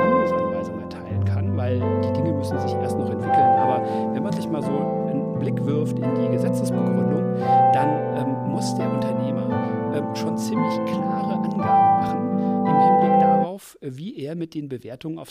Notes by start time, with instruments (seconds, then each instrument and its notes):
Already playing: harp F1 F2 G3 A3 C4 D#4 F4 G4 A4 B4 C5 D5 F5 G5 A5, cor anglais C5
1.10 harp G2
1.46 harp B3
1.81 harp A3 A4 C5 E5
2.17 harp D3
2.50 harp G3 F#4 B4 D5 F#5
2.88 harp A3
3.20 harp A2 G4 G5
3.26 harp C5 E5
3.57 harp C4 A4 D5 F#5 A5
3.94 harp A3
4.29 harp E3
4.62 harp G3 A4 C5 E5
5.00 harp A3
5.35 harp B2
5.70 harp D4
6.02 harp B3 A4 C5 E5
6.40 harp F#3
6.71 harp A3 F#4 B4 F#5
6.77 harp D5
7.09 harp B3
7.40 harp B2 G4 C5 E5 G5
7.75 harp D4 A4 D5 A5
7.80 harp F#5
8.12 harp B3
8.45 harp G3
8.80 harp A3 A4 C5 E5
9.16 harp B3
9.50 harp A2 A4 D5 F#5 A5
9.86 harp C4
10.21 harp A3
10.54 harp E3 C5 F#5 C6
10.58 harp A5
10.92 harp G3
11.27 harp A3
11.59 harp A2 D5 G5 D6
11.65 harp B5
11.97 harp B3
12.32 harp G3
12.65 harp E3 B4 E5 G5 B5
13.01 harp G3 G4 C5 E5 G5
13.39 harp B3